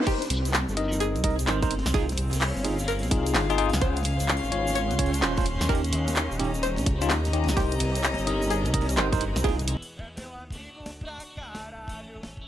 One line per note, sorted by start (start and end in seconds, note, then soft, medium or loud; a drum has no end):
0.07 3.82 C4 medium
0.07 0.23 D#4 medium
0.07 0.30 G4 loud
0.07 0.23 A#4 medium
0.07 0.23 C5 medium
0.07 kick loud
0.07 closed hi-hat medium
0.07 crash loud
0.07 shaker medium
0.22 closed hi-hat medium
0.22 shaker soft
0.30 0.66 C2 loud
0.30 open hi-hat loud
0.45 closed hi-hat medium
0.45 shaker medium
0.54 clap loud
0.54 shaker medium
0.69 1.17 G1 medium
0.69 shaker soft
0.77 1.22 D#4 medium
0.77 1.22 A#4 medium
0.77 1.22 D#5 medium
0.77 open hi-hat medium
0.92 shaker medium
1.00 1.18 G#4 medium
1.00 closed hi-hat medium
1.00 shaker medium
1.15 1.49 C2 loud
1.15 closed hi-hat soft
1.15 shaker soft
1.24 1.35 D#4 medium
1.24 1.35 A#4 medium
1.24 1.35 D#5 medium
1.24 kick medium
1.24 open hi-hat loud
1.39 closed hi-hat medium
1.39 shaker medium
1.47 1.83 G1 loud
1.47 1.58 D#4 medium
1.47 1.58 A#4 medium
1.47 1.58 C5 loud
1.47 clap loud
1.47 snare medium
1.47 shaker medium
1.62 1.73 D#4 medium
1.62 1.73 A#4 medium
1.62 1.73 C5 medium
1.62 kick loud
1.62 closed hi-hat soft
1.62 shaker soft
1.71 open hi-hat loud
1.86 2.16 C2 medium
1.86 snare medium
1.86 closed hi-hat soft
1.86 shaker medium
1.94 2.05 D#4 medium
1.94 2.05 F4 medium
1.94 2.18 G#4 loud
1.94 2.05 G#4 loud
1.94 kick loud
1.94 closed hi-hat medium
2.09 closed hi-hat medium
2.09 shaker soft
2.18 2.54 C2 loud
2.18 open hi-hat loud
2.33 closed hi-hat medium
2.33 shaker medium
2.41 clap loud
2.41 shaker medium
2.48 5.46 G#4 medium
2.48 6.33 F5 medium
2.56 3.05 G1 medium
2.56 shaker soft
2.64 2.76 D#4 medium
2.64 2.76 F4 medium
2.64 2.76 G#4 medium
2.64 open hi-hat loud
2.79 shaker medium
2.88 3.06 A#4 medium
2.88 closed hi-hat medium
2.88 shaker medium
3.03 3.36 C2 loud
3.03 closed hi-hat soft
3.03 shaker soft
3.11 3.46 D#4 medium
3.11 3.46 F4 medium
3.11 3.46 G#4 medium
3.11 kick loud
3.11 open hi-hat loud
3.26 closed hi-hat medium
3.26 shaker medium
3.34 3.71 G1 loud
3.34 clap loud
3.34 snare medium
3.34 shaker medium
3.50 3.57 D#4 loud
3.50 3.57 F4 medium
3.50 3.57 G#4 loud
3.50 closed hi-hat soft
3.50 shaker soft
3.58 3.69 D#4 loud
3.58 3.69 F4 medium
3.58 3.69 G#4 loud
3.58 open hi-hat medium
3.73 4.04 C#2 medium
3.73 snare medium
3.73 closed hi-hat soft
3.73 shaker medium
3.82 3.98 C#4 medium
3.82 7.57 C#4 medium
3.82 3.98 F4 medium
3.82 3.98 C5 medium
3.82 4.05 C5 loud
3.82 kick loud
3.82 closed hi-hat medium
3.96 closed hi-hat medium
3.96 shaker soft
4.05 4.41 C#2 loud
4.05 open hi-hat loud
4.20 closed hi-hat medium
4.20 shaker medium
4.26 6.33 C6 medium
4.26 clap loud
4.26 shaker medium
4.44 4.92 G#1 medium
4.44 shaker soft
4.52 4.97 C#4 medium
4.52 4.97 F4 medium
4.52 4.97 C#5 medium
4.52 open hi-hat medium
4.67 shaker medium
4.75 4.94 C#5 medium
4.75 closed hi-hat medium
4.75 shaker medium
4.91 5.24 C#2 loud
4.91 closed hi-hat soft
4.91 shaker soft
4.99 5.10 C#4 medium
4.99 5.10 F4 medium
4.99 5.10 C#5 medium
4.99 kick medium
4.99 open hi-hat loud
5.14 closed hi-hat medium
5.14 shaker medium
5.22 5.58 D#1 loud
5.22 5.33 C#4 medium
5.22 5.33 F4 medium
5.22 5.33 C5 loud
5.22 clap loud
5.22 snare medium
5.22 shaker medium
5.37 5.45 C#4 medium
5.37 5.45 F4 medium
5.37 5.45 C5 medium
5.37 kick loud
5.37 closed hi-hat soft
5.37 shaker soft
5.46 open hi-hat medium
5.61 5.91 D#2 medium
5.61 snare medium
5.61 closed hi-hat soft
5.61 shaker medium
5.69 5.80 C#4 medium
5.69 5.80 D#4 medium
5.69 5.80 G4 loud
5.69 5.93 A#4 loud
5.69 kick loud
5.69 closed hi-hat medium
5.84 closed hi-hat medium
5.84 shaker soft
5.93 6.29 D#2 loud
5.93 open hi-hat loud
6.05 9.44 G4 medium
6.05 9.77 D#5 medium
6.05 closed hi-hat medium
6.05 shaker medium
6.15 clap loud
6.15 shaker medium
6.31 6.80 D#1 medium
6.31 shaker soft
6.39 6.51 C#4 medium
6.39 6.51 D#4 medium
6.39 6.51 G4 medium
6.39 9.77 A#5 medium
6.39 snare soft
6.39 open hi-hat medium
6.54 shaker medium
6.63 6.81 C5 medium
6.63 closed hi-hat medium
6.63 shaker medium
6.78 7.11 C#2 medium
6.78 closed hi-hat soft
6.78 shaker soft
6.86 kick loud
6.86 open hi-hat loud
7.01 7.12 C#4 medium
7.01 7.12 D#4 medium
7.01 7.12 F4 loud
7.01 closed hi-hat medium
7.01 shaker medium
7.10 7.50 D#2 medium
7.10 clap loud
7.10 snare medium
7.10 shaker medium
7.25 closed hi-hat soft
7.25 shaker soft
7.33 7.50 C#4 medium
7.33 7.50 D#4 medium
7.33 7.50 G4 medium
7.33 open hi-hat medium
7.48 7.79 C2 medium
7.48 snare medium
7.48 closed hi-hat soft
7.48 shaker medium
7.57 9.77 C4 medium
7.57 7.73 D#4 medium
7.57 7.80 G4 medium
7.57 7.73 A#4 medium
7.57 7.73 C5 medium
7.57 kick loud
7.57 closed hi-hat medium
7.57 shaker medium
7.72 closed hi-hat medium
7.72 shaker soft
7.80 8.16 C2 loud
7.80 open hi-hat loud
7.95 closed hi-hat medium
7.95 shaker medium
8.03 clap loud
8.03 shaker medium
8.18 8.67 G1 medium
8.18 shaker soft
8.27 8.72 D#4 medium
8.27 8.72 A#4 medium
8.27 8.72 D#5 medium
8.27 open hi-hat medium
8.42 shaker medium
8.50 8.68 G#4 medium
8.50 closed hi-hat medium
8.50 shaker medium
8.65 8.99 C2 loud
8.65 closed hi-hat soft
8.65 shaker soft
8.74 8.85 D#4 medium
8.74 8.85 A#4 medium
8.74 8.85 D#5 medium
8.74 kick medium
8.74 open hi-hat loud
8.89 closed hi-hat medium
8.89 shaker medium
8.97 9.33 G1 loud
8.97 9.08 D#4 medium
8.97 9.08 A#4 medium
8.97 9.08 C5 loud
8.97 clap loud
8.97 snare medium
9.12 9.23 D#4 medium
9.12 9.23 A#4 medium
9.12 9.23 C5 loud
9.12 kick loud
9.12 closed hi-hat medium
9.12 shaker soft
9.21 open hi-hat medium
9.36 9.66 C2 medium
9.36 snare medium
9.36 closed hi-hat soft
9.36 shaker medium
9.44 9.55 D#4 medium
9.44 9.77 D#4 medium
9.44 9.55 F4 medium
9.44 9.55 G#4 loud
9.44 9.68 G#4 medium
9.44 kick loud
9.44 closed hi-hat medium
9.59 9.77 G#4 medium
9.59 closed hi-hat medium
9.59 shaker soft
9.68 9.77 C2 loud
9.68 open hi-hat loud